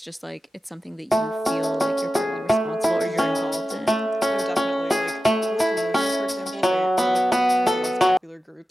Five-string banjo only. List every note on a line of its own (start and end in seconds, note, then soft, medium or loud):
1.11 2.49 A3 medium
1.46 1.79 C#4 soft
1.81 3.17 C#4 medium
2.15 4.89 G#4 medium
2.49 3.87 A3 medium
2.84 5.59 E4 medium
3.18 4.21 C#4 medium
3.87 5.25 A3 medium
4.22 4.55 C#4 medium
4.57 5.93 C#4 medium
4.91 6.70 G#4 medium
5.25 6.63 A3 medium
5.60 6.70 E4 medium
5.94 6.70 C#4 medium
6.63 8.00 F#3 medium
6.98 7.31 B3 medium
7.32 8.17 B3 medium
7.67 8.17 A4 medium
8.01 8.17 F#3 medium